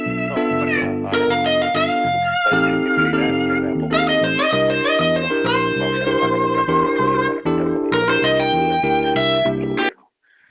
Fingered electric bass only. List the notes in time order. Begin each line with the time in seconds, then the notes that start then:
0.06 B1
0.51 F1
0.81 G1
1.28 F1
1.74 G1
2.04 F1
2.51 A1
2.97 D#2
3.27 F1
3.75 D#2
4.21 A1
4.52 C2
4.99 E2
5.44 A#1
5.76 C2
6.23 A#1
6.68 E2
6.99 C2
7.45 E2
7.92 A#1
8.22 C2
8.53 E2
8.83 D2
9.15 C2
9.45 C2